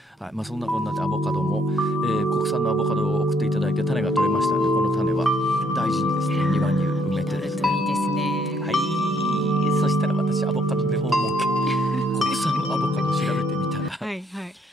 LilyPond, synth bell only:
\new Staff \with { instrumentName = "Synth bell" } { \time 4/4 \key g \major \tempo 4 = 138 r4. b''4. r4 | d'''2. r4 | r4. c'''4. r4 | d'''2. r4 |
r4. b''4. r4 | d'''2. r4 | r4. c'''4. r4 | d'''2. r4 | }